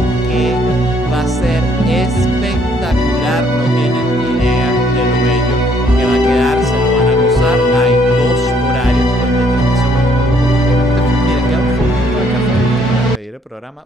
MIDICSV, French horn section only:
0, 0, Header, 1, 2, 480
1, 0, Start_track
1, 0, Key_signature, 2, "minor"
1, 0, Tempo, 740741
1, 1890, Time_signature, 4, 2, 24, 8
1, 8524, End_track
2, 0, Start_track
2, 0, Title_t, "French horn section"
2, 0, Program_c, 0, 60
2, 0, Note_on_c, 0, 66, 96
2, 675, Note_off_c, 0, 66, 0
2, 690, Note_on_c, 0, 62, 72
2, 927, Note_on_c, 0, 61, 65
2, 930, Note_off_c, 0, 62, 0
2, 1649, Note_off_c, 0, 61, 0
2, 1886, Note_on_c, 0, 62, 84
2, 2342, Note_off_c, 0, 62, 0
2, 2368, Note_on_c, 0, 64, 96
2, 2846, Note_on_c, 0, 66, 108
2, 2849, Note_off_c, 0, 64, 0
2, 3808, Note_off_c, 0, 66, 0
2, 3808, Note_on_c, 0, 67, 97
2, 4280, Note_off_c, 0, 67, 0
2, 4295, Note_on_c, 0, 69, 105
2, 4770, Note_on_c, 0, 71, 115
2, 4772, Note_off_c, 0, 69, 0
2, 5728, Note_on_c, 0, 59, 89
2, 5730, Note_off_c, 0, 71, 0
2, 6200, Note_off_c, 0, 59, 0
2, 6210, Note_on_c, 0, 61, 99
2, 6688, Note_on_c, 0, 62, 98
2, 6690, Note_off_c, 0, 61, 0
2, 7541, Note_off_c, 0, 62, 0
2, 7651, Note_on_c, 0, 57, 84
2, 8356, Note_off_c, 0, 57, 0
2, 8370, Note_on_c, 0, 59, 70
2, 8524, Note_off_c, 0, 59, 0
2, 8524, End_track
0, 0, End_of_file